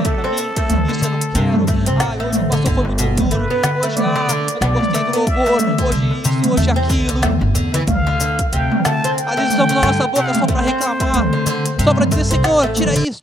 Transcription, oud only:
X:1
M:4/4
L:1/16
Q:"Swing 16ths" 1/4=92
K:Ddor
V:1 name="Oud" clef=bass
A, C z A,2 D, D, z C, z A, C z A,2 D, | D, z B,, z A, B, z A,2 D, D, z B,, z A, B, | z A,2 D, D, z C, z A, C D, D, A, z D, E, | z D, D, z C, z A, C z A,2 D, D, z C, z |
A, C z A,2 D, D, z C, z A, C z A,2 D, |]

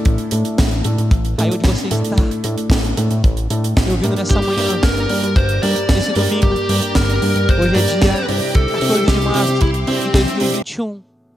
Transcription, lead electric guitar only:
X:1
M:4/4
L:1/8
Q:1/4=113
K:Gdor
V:1 name="Lead electric guitar"
z8 | z8 | G2 B2 c d2 z | G2 B2 c d2 z |
A2 G2 E C2 z |]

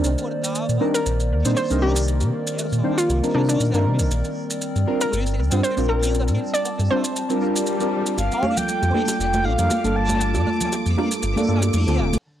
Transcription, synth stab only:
X:1
M:4/4
L:1/16
Q:"Swing 16ths" 1/4=118
K:Gm
V:1 name="Synth stab"
z6 [G,CDEB] z4 [G,CDEc] z [G,CDEB]3- | [G,CDEB]6 [G,CDEc] z2 [G,CDEB] [G,CDEB]3 [G,CDEB]3 | z6 [G,CDFB] z4 [G,CDFc] z [G,CDFB]3- | [G,CDFB]6 [G,CDFc] z2 [G,CDFB] [G,CDFB]3 [G,CDFB]3 |
z6 [G,B,DFA] z4 [G,B,DFB] z [G,B,DFA]3- | [G,B,DFA]6 [G,B,DFB] z2 [G,B,DFA] [G,B,DFA]3 [D,A,CFA]3 |]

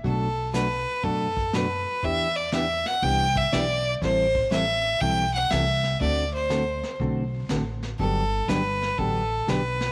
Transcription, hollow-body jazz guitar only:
X:1
M:4/4
L:1/8
Q:"Swing" 1/4=121
K:G
V:1 name="Hollow-body jazz guitar"
[B,,F,A,DF] z [B,,F,A,DF] z [B,,F,A,DF] z [B,,F,A,DF] z | [E,B,DG] z [E,B,DG] z [E,B,DG] z [E,B,DG] z | [E,G,CEA] z [E,G,CEA] z [E,G,CEA] z [E,G,CEA] z | [D,A,CFA] z [D,A,CFA] z [D,A,CFA] z [D,A,CFA] z |
[D,F,B,DG] z [D,F,B,DG] z [D,F,B,DG] z [D,F,B,DG] z |]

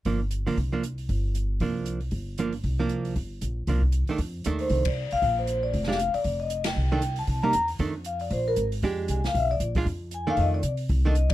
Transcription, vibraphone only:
X:1
M:4/4
L:1/8
Q:"Swing" 1/4=233
K:Fmix
V:1 name="Vibraphone"
z8 | z8 | z8 | z8 |
z3 c2 d2 f- | f c2 d2 f2 d- | d e2 g2 g2 a- | a b2 z3 f d |
c B z4 _a f | =e d z4 ^g f | e d z3 e2 d |]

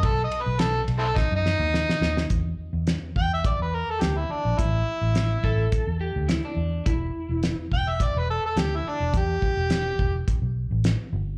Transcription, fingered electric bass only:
X:1
M:4/4
L:1/16
Q:"Swing 16ths" 1/4=105
K:Em
V:1 name="Fingered electric bass" clef=bass
B,,,2 z B,,,3 B,,,2 z F,,2 ^D,,2 z D,,2 | E,,2 z E,,2 z E,,3 E,,2 z D,,2 z ^A,,, | A,,,2 z A,,,3 A,,,2 z E,,2 D,,2 z E,,2 | E,,,2 z E,,,2 z E,,,3 E,,,2 z D,,2 z E,,, |
E,,2 z E,,,3 E,,,2 z B,,,2 A,,,2 z G,,,2 |]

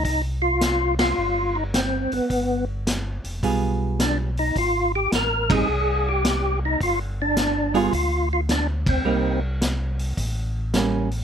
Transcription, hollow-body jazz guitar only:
X:1
M:4/4
L:1/8
Q:"Swing" 1/4=107
K:Cm
V:1 name="Hollow-body jazz guitar"
z8 | z4 [G,=B,FA]3 z | z3 [G,CE] z4 | z3 [G,=B,FA] z4 |
[G,B,E] z4 z [G,B,^C] z |]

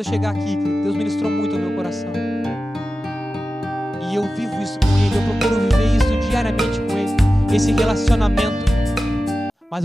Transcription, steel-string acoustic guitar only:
X:1
M:4/4
L:1/8
Q:"Swing 16ths" 1/4=101
K:Gm
V:1 name="Steel-string acoustic guitar"
G,, D A D A B, D B, | C, E G E G C E C | G,, B, D B, D B, D G | G,, B, D B, D B, D G |]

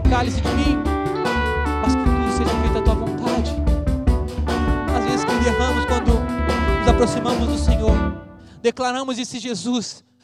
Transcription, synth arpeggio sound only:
X:1
M:5/4
L:1/8
Q:1/4=150
K:Dmix
V:1 name="Synth arpeggio sound"
C2 D D E F A2 D C | B, B, E G2 E E D D C | B,2 D D E F A2 D C | B, B, E G2 E E D D D |
z8 z2 |]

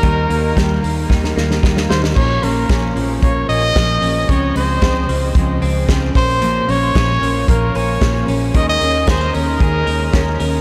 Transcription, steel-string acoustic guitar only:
X:1
M:4/4
L:1/8
Q:1/4=113
K:Bbdor
V:1 name="Steel-string acoustic guitar"
[E,G,B,E] [G,B,E] [E,G,B,E] [G,B,E] [E,G,B,E] [G,B,E] [E,G,B,E]2 | [B,,F,B,D] [F,B,D] [B,,F,B,D] [F,B,D] [B,,F,B,D]2 [B,,F,B,D] [F,B,D] | [D,F,A,C] [F,A,C] [D,F,A,C] [F,A,C] [D,F,A,C]2 [D,F,A,C] [F,B,D] | [B,,F,B,D] [F,B,D] [B,,F,B,D] [F,B,D] [B,,F,B,D]2 [B,,F,B,D] [F,B,D] |
[E,A,DAB] [DAB] [E,A,DAB] [DAB] [A,DAB]2 [E,A,DAB] [DAB] |]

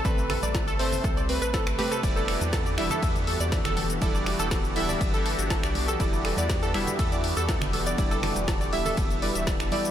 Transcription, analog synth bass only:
X:1
M:4/4
L:1/16
Q:1/4=121
K:Em
V:1 name="Analog synth bass" clef=bass
A,,,3 A,,,3 G,,,2 C,,3 A,,,2 A,,, z2 | E,,,3 E,,3 E,,, z E,,3 E,,2 E,,,3 | E,,,3 E,,,3 D,,,2 G,,,3 G,,,2 B,,,3 | E,,,3 E,,3 E,,, z E,,3 E,,2 E,,,3 |
E,,,3 E,,,3 D,,,2 E,,,3 D,,,2 E,,, z2 |]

